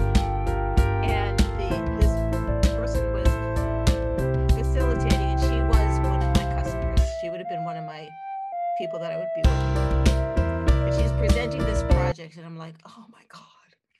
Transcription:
Already playing: grand piano G2 D3 F4 G4 A#4, soft synth lead G5
0.00 upright bass G1, closed hi-hat
0.15 grand piano F4 G4 A4, kick, snare, clap, closed hi-hat
0.46 grand piano F4 G4 A#4, closed hi-hat, floor tom
0.77 upright bass G1, grand piano F4 G4 A#4, soft synth lead G5, kick, closed hi-hat
1.08 grand piano F4 G4 A#4, closed hi-hat, floor tom
1.24 soft synth lead F5
1.39 grand piano F4 G4 A4, kick, snare, clap, closed hi-hat
1.55 floor tom
1.70 upright bass A1, grand piano A2 E3 E4 A4 C5, soft synth lead E5, closed hi-hat
1.86 floor tom
2.01 upright bass A1, soft synth lead E5, kick, closed hi-hat
2.17 closed hi-hat
2.32 grand piano E4 A4 C5, closed hi-hat
2.47 upright bass A1, soft synth lead D5
2.63 grand piano E4 A4 C5, kick, snare, clap, closed hi-hat
2.94 grand piano E4 A4 C5, soft synth lead C5, closed hi-hat, floor tom
3.25 upright bass A1, grand piano E4 A4 C5, kick, closed hi-hat
3.56 grand piano E4 A4 D5, soft synth lead E5, closed hi-hat, floor tom
3.87 grand piano E4 A4 D5, soft synth lead C5, kick, snare, clap, closed hi-hat
4.02 floor tom
4.17 upright bass C2, grand piano C3 G3 E4 G4 C5, closed hi-hat
4.34 floor tom
4.49 soft synth lead G5, kick, closed hi-hat
4.64 closed hi-hat
4.79 grand piano E4 G4 C5, closed hi-hat
4.96 upright bass C2
5.10 grand piano E4 G4 C5, kick, snare, clap, closed hi-hat
5.42 grand piano E4 G4 C5, closed hi-hat, floor tom
5.73 upright bass C2, grand piano E4 G4 A4, soft synth lead G5, kick, closed hi-hat
6.03 grand piano E4 G4 C5, closed hi-hat
6.20 soft synth lead F5, snare
6.34 grand piano E4 G4 C5, kick, snare, clap, closed hi-hat
6.51 floor tom
6.65 upright bass A#1, grand piano E4 G4 C5, soft synth lead E5, closed hi-hat
6.82 floor tom
6.97 soft synth lead E5, kick, crash
7.45 soft synth lead F5
7.91 soft synth lead G5
8.52 soft synth lead F5
8.82 soft synth lead E5
9.43 upright bass C2, grand piano G2 E4 A#4 C5, soft synth lead G5, kick, crash, tambourine
9.60 ride
9.75 grand piano E4 A#4 D5, ride, tambourine
9.91 upright bass C2, ride
10.06 grand piano E4 A#4 C5, soft synth lead E5, kick, snare, clap, ride, tambourine
10.36 upright bass E2, grand piano E4 A#4 C5, floor tom, ride, tambourine
10.67 upright bass C2, grand piano E4 A#4 D5, soft synth lead D5, kick, ride, tambourine
10.74 soft synth lead E5
10.82 soft synth lead D5
10.97 grand piano E4 A#4 D5, floor tom, ride, tambourine
11.28 upright bass D2, grand piano E4 A#4 D5, kick, snare, clap, ride, tambourine
11.45 floor tom
11.58 upright bass A#1, grand piano E4 A#4 D5, ride, tambourine
11.76 floor tom
11.90 upright bass C2, grand piano C3 D4 F4 A4, soft synth lead C5, kick, ride, tambourine

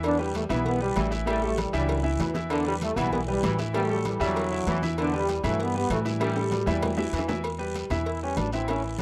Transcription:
Already playing: upright bass E2, grand piano E3 E4 E5
0.03 trombone section D3 B3 D4, cowbell, low agogo, long guiro
0.18 trombone section E3 G3, grand piano G3 G4 B4, high conga
0.34 trombone section E3 A3, cowbell, high conga, low timbale, low agogo, short guiro
0.49 upright bass B1, grand piano E3 E4 E5, trombone section E3 G3 B3, cowbell, high conga, low conga, low agogo, short guiro
0.65 trombone section G3 B3, cowbell, high conga, long guiro
0.80 trombone section E3 G3, grand piano G3 G4 B4
0.96 upright bass A1, trombone section E3, cowbell, high conga, low timbale, low agogo, short guiro
1.11 grand piano E3 E4 E5, cowbell, short guiro
1.26 grand piano E3 E4 E5, trombone section E3 G3 A3, cowbell, low agogo, long guiro
1.41 trombone section F#3 A3, grand piano G3 G4 A4, high conga
1.58 trombone section E3 G3, cowbell, high conga, low timbale, low agogo, short guiro
1.73 upright bass C#2, grand piano E3 E4 E5, trombone section F#3 G3 D4, high conga, low agogo, short guiro
1.89 cowbell, high conga, low agogo, long guiro
2.03 grand piano E3 E4 E5, high conga
2.19 upright bass E2, trombone section E3, cowbell, high conga, low timbale, low agogo, short guiro
2.34 grand piano E3 E4 E5, cowbell, high conga, short guiro
2.50 trombone section D3 B3 D4, cowbell, low agogo, long guiro
2.66 trombone section E3 G3, grand piano G3 G4 B4, high conga
2.82 trombone section E3 A3, cowbell, high conga, low timbale, low agogo, short guiro
2.96 upright bass B1, grand piano E3 E4 E5, trombone section E3 G3 B3, cowbell, high conga, low conga, low agogo, short guiro
3.12 trombone section G3 B3, cowbell, high conga, low conga, long guiro
3.28 trombone section E3 G3, grand piano G3 G4 B4, high conga
3.43 upright bass A1, trombone section E3, cowbell, high conga, low timbale, low agogo, short guiro
3.59 grand piano E3 E4 E5, cowbell, high conga, short guiro
3.74 grand piano E3 E4 E5, trombone section E3 G3 A3, cowbell, low agogo, long guiro
3.79 trombone section B3
3.83 trombone section F#3 A3
3.89 trombone section F#3 A3, grand piano G3 G4 A4, high conga
4.05 trombone section E3 G3, cowbell, high conga, low timbale, low agogo, short guiro
4.20 upright bass E2, grand piano E3 E4 E5, trombone section F#3 G3, low agogo, short guiro
4.24 trombone section D3
4.36 cowbell, high conga, low agogo, long guiro
4.52 grand piano E3 E4 E5, high conga
4.67 upright bass E2, trombone section E3, cowbell, high conga, low timbale, low agogo, short guiro
4.82 grand piano E3 E4 E5, cowbell, high conga, short guiro
4.98 trombone section D3 B3 D4, cowbell, low agogo, long guiro
5.13 trombone section E3 G3, grand piano G3 G4 B4, high conga
5.29 cowbell, high conga, low timbale, low agogo, short guiro
5.44 upright bass G2, grand piano E3 E4 E5, trombone section E3 F#3 A3, cowbell, high conga, low conga, low agogo, short guiro
5.60 trombone section G3 B3, cowbell, high conga, long guiro
5.74 grand piano G3 G4 B4, trombone section G3 B3, high conga
5.90 upright bass A2, trombone section E3 A3, cowbell, high conga, low timbale, low agogo, short guiro
6.05 grand piano E3 E4 E5, trombone section E3 G3, cowbell, short guiro
6.20 grand piano E3 E4 E5, trombone section G3, cowbell, high conga, high timbale, low agogo, long guiro
6.35 grand piano G3 G4 A4, high conga, high timbale
6.52 cowbell, high conga, low timbale, low agogo, short guiro
6.66 upright bass E2, grand piano E3 E4 E5, trombone section G3, low conga, low timbale, low agogo, short guiro
6.83 cowbell, low conga, low timbale, low agogo, long guiro
6.97 grand piano E3 E4 E5, high bongo, low timbale
7.13 upright bass E2, trombone section E3, cowbell, low agogo, short guiro
7.19 low bongo
7.28 grand piano E3 E4 E5, cowbell, low bongo, low conga, low timbale, short guiro
7.44 cowbell, high conga, low agogo, long guiro
7.58 grand piano G3 G4 B4, high conga
7.75 cowbell, high conga, low timbale, low agogo, short guiro
7.90 upright bass E2, grand piano E3 E4 E5, cowbell, high conga, low conga, low agogo, short guiro
8.06 trombone E4, cowbell, high conga, long guiro
8.22 grand piano G3 G4 B4, trombone C#4, high conga
8.37 upright bass A1, trombone D4, cowbell, high conga, low timbale, low agogo, short guiro
8.53 grand piano E3 E4 E5, trombone C4, cowbell, short guiro
8.68 grand piano E3 E4 E5, trombone C#4, cowbell, high conga, low agogo, long guiro
8.84 trombone E3, high conga

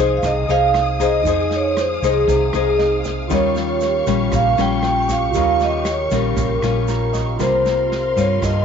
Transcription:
Already playing: fingered electric bass C2, nylon-string guitar F3 D#4 G#4, tine electric piano D#4 G#4 C5, string section G#4 F5 D#6, vibraphone C5
0.00 nylon-string guitar C5
0.17 vibraphone F5
0.23 fingered electric bass C2, nylon-string guitar C3, vibraphone D#5, kick, cross-stick, snare, shaker
0.48 fingered electric bass C2, nylon-string guitar D#4 G#4 C5, vibraphone F5, snare, shaker
0.74 cross-stick, snare
1.00 nylon-string guitar D#4 G#4 C5, vibraphone D#5, kick, snare, shaker
1.23 fingered electric bass F2, nylon-string guitar F3 D#4 C5, tine electric piano D#4 G#4, kick, snare, shaker
1.27 nylon-string guitar G#4, tine electric piano C5
1.51 snare, shaker
1.55 vibraphone C#5
1.77 vibraphone C5, cross-stick, snare, shaker
2.02 fingered electric bass C2, nylon-string guitar D#4 G#4 C5, kick, snare, shaker
2.07 vibraphone G#4
2.28 fingered electric bass C2, nylon-string guitar C3, kick, snare, shaker
2.53 fingered electric bass C2, nylon-string guitar D#4 G#4 C5, cross-stick, snare, shaker
2.78 tine electric piano D#5, snare
3.04 kick, snare, shaker
3.28 fingered electric bass D#2, nylon-string guitar D#3 G3 C#4 F4, tine electric piano F4 G4, string section G4 C#6, kick, cross-stick, snare, shaker
3.32 tine electric piano A#4 C#5, vibraphone C#5
3.55 snare, shaker
3.81 snare, shaker
4.07 fingered electric bass A#1, nylon-string guitar G3 C#4 F4, kick, snare, shaker
4.32 fingered electric bass A#1, nylon-string guitar A#2, vibraphone F5, kick, cross-stick, snare, shaker
4.57 fingered electric bass A#1, nylon-string guitar G3 C#4 F4, vibraphone G5, snare, shaker
4.83 cross-stick, snare
5.03 vibraphone G5
5.09 vibraphone F5, kick, snare, shaker
5.31 fingered electric bass D#2, nylon-string guitar G3, tine electric piano F4 G4 A#4, kick, snare, shaker
5.35 nylon-string guitar D#3 C#4 F4, tine electric piano C#5
5.60 vibraphone D#5, snare, shaker
5.85 cross-stick, snare, shaker
5.89 vibraphone C#5
6.11 fingered electric bass A#1, nylon-string guitar G3 C#4 F4, vibraphone A#4, kick, snare, shaker
6.36 fingered electric bass A#1, nylon-string guitar A#2, kick, snare, shaker
6.62 fingered electric bass A#1, nylon-string guitar G3 C#4 F4, cross-stick, snare, shaker
6.88 tine electric piano A#5, snare, shaker
7.13 tine electric piano D#5, kick, snare, shaker
7.36 fingered electric bass C2, nylon-string guitar C3 G3 A#3, tine electric piano F4 G4 A#4, string section A#4 F5 C6, kick, cross-stick, snare, shaker
7.41 nylon-string guitar F4, tine electric piano C5, vibraphone C5
7.65 snare, shaker
7.92 snare
8.17 fingered electric bass G2, nylon-string guitar G3 A#3 F4, vibraphone C#5, kick, snare, shaker
8.42 fingered electric bass G2, nylon-string guitar G2, vibraphone D#5, kick, cross-stick, snare, shaker

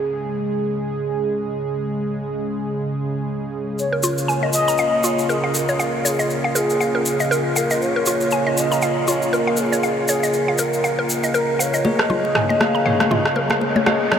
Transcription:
Already playing: analog synth pad C#3 G#3 G#4
3.78 analog synth pad A#3 F4, analog synth lead C#5, shaker
3.93 synth arpeggio sound A#4
4.03 synth arpeggio sound F4, shaker
4.18 shaker
4.28 synth arpeggio sound G#5, shaker
4.43 synth arpeggio sound D#5
4.53 analog synth lead D#5, shaker
4.68 synth arpeggio sound A#5, shaker
4.78 synth arpeggio sound F5, shaker
5.04 synth arpeggio sound F4, analog synth lead C#5, shaker
5.19 shaker
5.29 analog synth lead G#4, synth arpeggio sound A#4, shaker
5.44 synth arpeggio sound F5
5.54 analog synth lead A#4, shaker
5.69 synth arpeggio sound C#5, shaker
5.79 synth arpeggio sound F5, shaker
6.05 analog synth lead G#4, synth arpeggio sound C#5, shaker
6.19 synth arpeggio sound D#5, shaker
6.30 shaker
6.44 synth arpeggio sound F5
6.55 analog synth lead G#4, synth arpeggio sound A#4, shaker
6.70 shaker
6.80 synth arpeggio sound F5, shaker
6.95 synth arpeggio sound A#4
7.05 shaker
7.20 synth arpeggio sound D#5, shaker
7.31 analog synth lead G#4, synth arpeggio sound A#4, shaker
7.56 analog synth lead A#4, synth arpeggio sound F5, shaker
7.70 synth arpeggio sound D#5, shaker
7.81 analog synth lead C#5, shaker
7.96 synth arpeggio sound A#4
8.06 synth arpeggio sound F4, shaker
8.20 shaker
8.31 synth arpeggio sound G#5, shaker
8.47 synth arpeggio sound D#5
8.57 analog synth lead D#5, shaker
8.72 synth arpeggio sound A#5, shaker
8.82 synth arpeggio sound F5, shaker
9.08 synth arpeggio sound F4, analog synth lead C#5, shaker
9.22 shaker
9.33 analog synth lead A#4, synth arpeggio sound A#4, shaker
9.47 synth arpeggio sound F5
9.57 analog synth lead G#4, shaker
9.72 synth arpeggio sound C#5, shaker
9.83 synth arpeggio sound F5, shaker
10.08 analog synth lead G#4, synth arpeggio sound C#5, shaker
10.23 synth arpeggio sound D#5, shaker
10.33 shaker
10.48 synth arpeggio sound F5
10.58 synth arpeggio sound A#4, analog synth lead A#4, shaker
10.73 shaker
10.84 synth arpeggio sound F5, shaker
10.99 synth arpeggio sound A#4
11.09 shaker
11.24 synth arpeggio sound D#5, shaker
11.34 synth arpeggio sound A#4, analog synth lead A#4, shaker
11.59 analog synth lead C#5, synth arpeggio sound F5, shaker
11.74 synth arpeggio sound D#5, shaker
11.85 analog synth pad C#3 A#3 G#4, tine electric piano A#3 G#4 C#5, analog synth lead D#5, riser, muted conga, high conga
11.99 synth arpeggio sound A#4, cross-stick
12.10 synth arpeggio sound F4, low conga
12.25 muted conga
12.35 synth arpeggio sound G#5, cross-stick, mid tom
12.49 synth arpeggio sound D#5, muted conga
12.60 analog synth lead F5, cross-stick, high conga
12.75 synth arpeggio sound A#5, muted conga
12.86 tine electric piano A#3 G#4 C#5, synth arpeggio sound F5, mid tom
13.00 cross-stick, high conga
13.11 synth arpeggio sound F4, analog synth lead D#5, mid tom, muted conga
13.25 cross-stick
13.36 analog synth lead A#4, synth arpeggio sound A#4, muted conga
13.50 synth arpeggio sound F5, cross-stick, high conga
13.61 analog synth lead C#5, muted conga
13.76 synth arpeggio sound C#5, high conga
13.85 tine electric piano A#3 G#4 C#5, analog synth lead D#5, synth arpeggio sound F5, cross-stick, muted conga, high conga
14.12 synth arpeggio sound C#5, cross-stick, low conga

